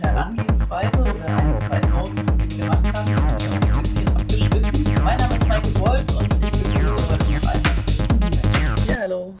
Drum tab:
CC |----------------|----------------|----------------|----------------|
HH |--o---o---oxxxox|xxoxxxoxxxoxxxox|xxoxxxoxxxoxxxox|xxoxxxoxxxoxxxox|
CP |----------------|----------------|----------------|----------------|
BD |o---o---o---o---|o---o---o---o---|o---o---o---o---|o---o-o-o---o---|

CC |x---------------|
HH |xxoxxxoxxxoxxxox|
CP |----x-------x---|
BD |o---o---o---o---|